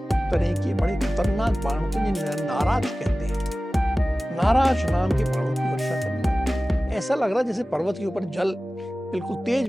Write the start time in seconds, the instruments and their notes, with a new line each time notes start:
0.10 808-style bass G1, analog synth pad G3 D4 F4 A#4, flute G5, kick, closed hi-hat
0.33 808-style bass G2, flute D5, kick
0.56 closed hi-hat
0.79 808-style bass G1, flute F5, kick
1.01 flute D5, snare, clap, closed hi-hat
1.24 808-style bass G1, kick, closed hi-hat
1.47 808-style bass G1, flute A#4, kick, closed hi-hat
1.55 closed hi-hat
1.62 closed hi-hat
1.70 closed hi-hat
1.92 flute G5, closed hi-hat
2.15 flute D5, closed hi-hat, open hi-hat
2.21 closed hi-hat
2.26 closed hi-hat
2.32 closed hi-hat
2.38 closed hi-hat
2.60 808-style bass G2, flute F5, kick, closed hi-hat
2.83 flute D5, snare, clap, closed hi-hat
3.06 808-style bass G1, kick
3.28 flute A#4, closed hi-hat
3.34 closed hi-hat
3.40 closed hi-hat
3.46 closed hi-hat
3.52 closed hi-hat
3.74 808-style bass C2, analog synth pad C3 C4 D#4 G4, flute G5, kick, closed hi-hat
3.97 808-style bass C2, flute D#5, kick
4.20 closed hi-hat
4.42 808-style bass D#2, flute G5, kick
4.65 flute D#5, snare, clap, closed hi-hat
4.88 808-style bass G2, kick, closed hi-hat
5.10 808-style bass C3, flute C5, kick, closed hi-hat
5.18 closed hi-hat
5.26 closed hi-hat
5.33 closed hi-hat
5.55 flute G5, closed hi-hat
5.79 flute D#5, open hi-hat
6.02 808-style bass G2, closed hi-hat
6.24 808-style bass C2, flute G5, kick, closed hi-hat
6.47 flute D#5, snare, clap, closed hi-hat
6.70 808-style bass C2, kick
6.92 flute C5
7.37 analog synth pad G2 G3 F4 A#4, flute G5
7.61 flute D5
8.06 flute F5
8.28 flute D5
8.75 flute A#4
9.20 analog synth pad G4, flute G5
9.43 flute D5